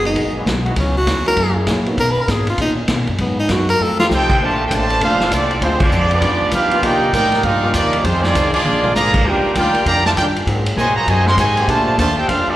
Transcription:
Already playing: F#1
0.05 G#3 A#3 B3 D#4 F#4, ride
0.16 A#1 G#3 B3 F#4 A#4, kick, ride
0.35 F#3 A#3 B3 G#4
0.46 B1 G#3 B3 F#4 A#4, kick, snare, hi-hat pedal, ride
0.65 E3 B3 D#4 F#4, ride
0.76 C#2 C#3 F#3 B3 C#4 E4, kick, ride
0.98 F#4
1.06 D#2 C#3 F#3 B3 E4, kick, snare, hi-hat pedal, ride
1.26 G#3 A#3 C#4 E4 F#4 A#4, ride
1.36 F#2 F#3 A#3 E4 G#4, kick, ride
1.56 F#3 A#3 E4 G#4
1.66 A#2 F#3 A#3 E4 G#4, kick, snare, hi-hat pedal, ride
1.86 A#3 B3 C#4 D#4 F#4, ride
1.96 B2 D#3 A#3 C#4, kick, ride
2.00 A#4
2.11 B4
2.17 muted upright bass stroke
2.21 A#4
2.28 G#2 B2 D#3 A#3 C#4 G#4, kick, snare, hi-hat pedal, ride
2.47 F4, ride
2.58 A#2 B2 D#3 A#3 C#4 D#4, kick, ride
2.88 B2 D#3 A#3 C#4, kick, snare, hi-hat pedal, ride
2.99 A#2
3.07 F#2, ride
3.18 G#2 F#3 B3 D#4, kick, ride
3.40 D#4
3.49 F#2 G#2 F#3 G#3 A#3 B3 D#4 F#4, kick, snare, hi-hat pedal, ride
3.69 A#4, ride
3.79 F2 F3 A3 C4 D#4 F4 G4 A4
3.99 F3 A3 D#4 F4 G4, snare
4.10 C2 F3 A3 C4 D#4 G4 A4 C5 G5, snare, hi-hat pedal
4.30 kick, crash
4.40 A#1 D3 F3 A3 A#3 C4 D4 F4 A4 C5 D5 A5, kick
4.66 A#3 G5
4.71 A1 D3 F3 A3 A#3 C4 D4 F4 A4 C5 D5 A5, kick, hi-hat pedal, ride
4.90 ride
5.00 F1 A3 A#3 D4 F4 A4 C5 F5, kick, ride
5.20 snare
5.31 C2 F3 A3 A#3 C4 D4 F4 A4 C5 D5, kick, hi-hat pedal, ride
5.51 ride
5.61 D2 D3 F3 G#3 C4 D4 F4 C5, kick, ride
5.80 F3 G#3 C4 D4 F4 G#4 D5, kick, crash
5.91 F2 D3 G#3 C4 F4, hi-hat pedal
6.11 F3 B3 D4 F4 G4 D5, ride
6.21 G2 F3 B3 D#4, kick, ride
6.32 F2
6.43 D2
6.51 G2 D3 F3 B3 D4 D#4 F4 G4 B4 F5, kick, hi-hat pedal, ride
6.71 D#3 A#3 D4 F4, ride
6.83 C3 F3 A#3 D#4 G4 A#4 D5 G5, kick, ride
7.13 A2 C3 F3 A#3 D#4 G4 A#4 D5 G5, kick, hi-hat pedal, ride
7.23 snare
7.32 snare, ride
7.43 G2 C3 F3 G3 A#3 D#4 F4 A#4 D5 F5, kick, ride
7.63 D#3 A#3 D4 F4
7.74 D#2 C3 F3 G3 A#3 D#4 G4 D5, kick, hi-hat pedal, ride
7.93 ride
8.04 F2 D#3 G#3 C4 D#4 F4 C5, kick, ride
8.22 D#3 G#3 C4 D4 F4 G#4 D5, snare
8.34 C2 F2 D#3 G#3 C4, kick, hi-hat pedal, ride
8.53 F3 G#3 A#3 D4 F4 G#4 D5, muted upright bass stroke, ride
8.64 A#1 A#2 F3 G#3 D4, high tom
8.83 D3 G#3 A#3 F4, mid tom
8.94 G#1 A#2 D3 F3 G#3 A#3 D4 G#4 D5 F5 A#5, snare, hi-hat pedal
9.14 kick, crash
9.25 D#2 D#3 G3 A#3 D4 F4 G4 A#4 D5 G5, kick
9.45 muted upright bass stroke
9.55 D2 D#3 G3 A#3 D4 F4 G4 A#4 D5 G5, kick, hi-hat pedal, ride
9.74 ride
9.86 F2 D3 D#3 G3 A#3 D4 F4 G4 D5 F5 A#5, kick, ride
10.04 D#3 G3 A3 D4 F4 A#4 D5 A5, snare
10.16 G2 D#3 G3 A#3 D4 F4 G4 A#4 D5 G5, kick, hi-hat pedal, ride
10.36 ride
10.46 G#2 F#3 G#3 A#3 C4 F#4 G#4 A#4, kick, ride
10.66 ride
10.76 A#2 C3 D#3 G#3 C4 F#4 A#4 C5 D#5 G#5, kick, hi-hat pedal
10.87 G#2
10.95 F#2 D#3 F#3 A#3 F#4 C5 D#5 A#5
11.06 F#2 C3 D#3 G#3 C4 F#4 A#4 C5 D#5 G#5, kick, ride
11.26 D#3 F#3 C4 A#4 D#5 F#5 C6, snare
11.37 G#2 C3 D#3 G#3 C4 F#4 A#4 C5 D#5 G#5, kick, hi-hat pedal, ride
11.57 D3 A#3 C4 G4, ride
11.67 A#2 D3 F3 A3 A#3 D4 F4 A4 C5 D5 A5, kick, ride
11.98 D#2 D3 F3 A3 A#3 D4 F4 A4 C5 D5 A5, kick, hi-hat pedal, ride
12.17 D#4 G4 A4 C5 G5
12.28 F2 A3 A#3 D4 F4 A4 C5 F5, kick, ride
12.47 F3 A3 C4 D4 F4 A4 D5, muted upright bass stroke

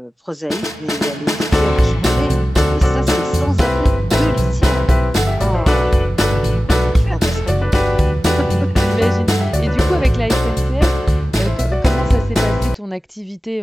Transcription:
0.50 snare
0.63 snare
0.88 snare
1.01 snare
1.27 snare
1.40 snare
1.52 D2 C4 D4 F#4 A4, kick, snare, crash, tambourine, muted conga
1.78 A1, kick, closed hi-hat, muted conga
1.91 high conga
2.03 B1 C4 D4 F#4 A4, snare, closed hi-hat, tambourine
2.17 low conga
2.30 C2, closed hi-hat, muted conga, high conga, low conga
2.55 D2 C4 D4 F#4 A4, kick, snare, closed hi-hat, tambourine, muted conga
2.81 C2 C4 D4 F#4 A4, kick, closed hi-hat
3.07 C4 D4 F#4 A4, snare, closed hi-hat, tambourine, high conga
3.33 E2, closed hi-hat, high conga, low conga
3.47 F#2
3.58 C2 C4 E4 G4 B4, kick, snare, closed hi-hat, tambourine
3.86 G1, kick, closed hi-hat, muted conga
3.98 high conga
4.10 A1 C4 E4 G4 B4, snare, closed hi-hat, tambourine, muted conga
4.23 low conga
4.37 B1, closed hi-hat, muted conga, high conga, low conga
4.62 C2 C4 E4 G4 B4, kick, snare, closed hi-hat, tambourine, muted conga
4.88 B1 C4 E4 G4 B4, kick, closed hi-hat, muted conga
5.14 G1 A4 F#5, snare, closed hi-hat, tambourine, high conga
5.27 G4 E5
5.40 A1 F#4 D5, closed hi-hat, muted conga, high conga, low conga
5.54 E4 C5
5.66 B1 D4 F#4 A4 B4, kick, snare, closed hi-hat, tambourine, muted conga
5.92 F#1, kick, closed hi-hat
6.05 high conga
6.18 G1 D4 F#4 A4 B4, snare, closed hi-hat, tambourine
6.31 low conga
6.43 A1, closed hi-hat, muted conga, high conga, low conga
6.69 B1 D4 F#4 A4 B4, kick, snare, closed hi-hat, tambourine, muted conga
6.95 A1, kick, closed hi-hat, muted conga
7.21 E1, snare, closed hi-hat, tambourine, high conga
7.34 A4
7.47 F#1 F#4 D5, closed hi-hat, muted conga, high conga, low conga
7.61 D4 B4
7.72 G1 D4 F#4 G4 B4, kick, snare, closed hi-hat, tambourine
7.99 D2, kick, closed hi-hat, muted conga
8.11 high conga
8.24 E2 D4 F#4 G4 B4, snare, closed hi-hat, tambourine, muted conga
8.37 low conga
8.49 F#2, closed hi-hat, high conga, low conga
8.75 G2 D4 F#4 G4 B4, kick, snare, closed hi-hat, tambourine, muted conga
8.90 snare
9.00 F#2 D4 F#4 G4 B4, closed hi-hat, muted conga
9.27 G2 A4 F#5, snare, closed hi-hat, tambourine, high conga
9.41 G4 E5
9.53 D2 F#4 D5, closed hi-hat, muted conga, low conga
9.67 D4 B4
9.78 D2 D4 F#4 A4 C5, kick, snare, closed hi-hat, tambourine
10.05 A1, kick, closed hi-hat
10.30 B1 D4 F#4 A4 C5, snare, closed hi-hat, tambourine
10.57 C2, closed hi-hat
10.81 D4 F#4 A4 C5, kick, snare, closed hi-hat, tambourine
11.07 D2, kick, closed hi-hat
11.33 A1, snare, closed hi-hat, tambourine
11.45 E4 C5
11.58 B1 E5, closed hi-hat
11.72 F#4 D5
11.84 C2 C4 E4 G4 B4, kick, snare, closed hi-hat, tambourine
12.10 G1, kick, closed hi-hat
12.35 A1 C4 E4 G4 B4, snare, closed hi-hat, tambourine
12.61 B1, closed hi-hat

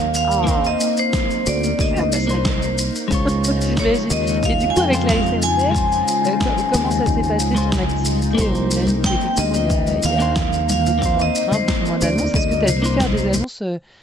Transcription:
Already playing: D#2 A#3 D#4 F5
0.15 F5, shaker
0.32 shaker
0.44 A#3 C4, kick, shaker
0.48 D#4 C5
0.64 D#5, shaker
0.81 shaker
0.97 C5, shaker
1.13 kick, snare, shaker
1.30 shaker
1.46 D2 D5, shaker
1.64 shaker
1.79 D2 D#5, kick, shaker
1.96 shaker
2.13 C2 C5, shaker
2.27 A#3 D4 D#4 C5, shaker
2.45 kick, snare, shaker
2.62 shaker
2.78 shaker
2.95 shaker
3.08 C#2 C#3 G#3 C#4 F4, kick, shaker
3.13 F4 C#5
3.28 shaker
3.44 shaker
3.61 shaker
3.77 C#5, kick, snare, shaker
3.94 shaker
4.10 D#2 D#5, shaker
4.27 shaker
4.43 F5, kick, shaker
4.60 shaker
4.70 G#5
4.76 F2 G5, shaker
4.91 G#3 C#4 F4 C5, shaker
5.09 F5, kick, snare, shaker
5.26 shaker
5.42 G#5, shaker
5.59 shaker
5.71 G#3 C#4, kick
5.76 F4 C5, shaker
5.92 shaker
6.08 shaker
6.25 shaker
6.40 kick, snare, shaker
6.58 shaker
6.74 D#2, snare, shaker
6.91 shaker
7.06 D#2, kick, shaker
7.23 shaker
7.40 C#2, shaker
7.55 G#3 C#4 F4 C5, shaker
7.72 kick, snare, shaker
7.89 shaker
8.05 shaker
8.22 shaker
8.35 C2 A#3 C4, kick, shaker
8.39 D#4 C5
8.55 shaker
8.71 shaker
8.87 high conga, shaker
9.04 G5, kick, snare, shaker
9.21 shaker
9.37 D2 D#5, shaker
9.54 shaker
9.70 kick, shaker
9.87 high conga, shaker
10.03 D#2 F5, shaker
10.19 A#3 D4 D#4 C5, shaker
10.36 kick, snare, shaker
10.53 shaker
10.69 F5, high conga, shaker
10.86 low conga, shaker
10.99 A#3 C4, kick
11.03 D#4 C5, shaker
11.19 D#5, shaker
11.36 shaker
11.51 C5, high conga, low conga, shaker
11.68 kick, snare, shaker
11.86 shaker
12.01 D2 D5, shaker
12.18 low conga, shaker
12.34 D2 D#5, kick, shaker
12.51 high conga, shaker
12.68 C2 C5, low conga, shaker
12.82 A#3 D4 D#4 C5, shaker
13.00 kick, snare, shaker
13.17 shaker
13.34 high conga, shaker

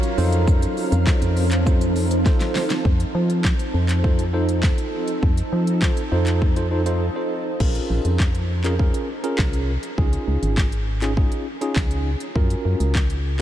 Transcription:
Already playing: F#3 C#4 F4 F#4 A#4 C#5 F5
0.03 closed hi-hat, shaker
0.18 F2 F3 C4 D#4 F4 A4 C5, open hi-hat, shaker
0.32 closed hi-hat, shaker
0.47 kick, shaker
0.62 closed hi-hat, shaker
0.77 open hi-hat, shaker
0.92 F2, closed hi-hat, shaker
1.07 D#4 F4 A4 C5, kick, snare, clap, shaker
1.22 F2, closed hi-hat, shaker
1.37 open hi-hat, shaker
1.51 clap, closed hi-hat, shaker
1.66 D#4 F4 A4 C5, kick, shaker
1.81 closed hi-hat, shaker
1.96 open hi-hat, shaker
2.11 closed hi-hat, shaker
2.25 D#4 F4 A4 C5, kick, snare, shaker
2.41 snare, closed hi-hat, shaker
2.56 snare, open hi-hat, shaker
2.70 snare, closed hi-hat, shaker
2.85 F2 F3 C4 D#4 A4, kick
3.00 closed hi-hat
3.15 F3
3.30 closed hi-hat
3.44 kick, snare, clap
3.59 closed hi-hat
3.74 F2
3.89 clap, closed hi-hat
4.04 D#4 F4 A4 C5, kick
4.19 closed hi-hat
4.33 D#4 F4 A4 C5
4.49 closed hi-hat
4.63 kick, snare, clap
4.78 closed hi-hat
5.08 closed hi-hat
5.23 F2, kick
5.37 closed hi-hat
5.52 F3
5.67 closed hi-hat
5.82 D#4 F4 A4 C5, kick, snare, clap
5.97 closed hi-hat
6.12 F2 D#4 F4 A4 C5
6.27 clap, closed hi-hat
6.42 kick
6.56 D#4 F4 A4 C5, closed hi-hat
6.71 D#4 F4 A4 C5
6.86 D#4 F4 A4 C5, closed hi-hat
7.16 D#4 F4 A4 C5
7.60 A#1 C#4 F4 G#4 A#4, kick, crash
7.75 closed hi-hat
7.90 A#1
8.05 F2, closed hi-hat
8.20 kick, snare, clap
8.35 closed hi-hat
8.64 C#4 F4 G#4 A#4, clap, closed hi-hat
8.79 C#4 F4 G#4 A#4, kick
8.94 closed hi-hat
9.23 C#4 F4 G#4 A#4, closed hi-hat
9.38 C2, kick, snare, clap
9.53 closed hi-hat
9.83 closed hi-hat
9.98 C#2 C#4 D#4 F4 G#4, kick
10.13 closed hi-hat
10.28 C#2
10.43 G#1, closed hi-hat
10.57 kick, snare, clap
10.72 closed hi-hat
11.02 C#4 D#4 F4 G#4, clap, closed hi-hat
11.17 C#4 D#4 F4 G#4, kick
11.32 closed hi-hat
11.61 C#4 D#4 F4 G#4, closed hi-hat
11.76 C#2, kick, snare, clap
11.91 closed hi-hat
12.20 closed hi-hat
12.35 F#2 C#4 F4 F#4 A#4, kick
12.50 closed hi-hat
12.65 F#2
12.80 C#2, closed hi-hat
12.95 kick, snare, clap
13.10 closed hi-hat

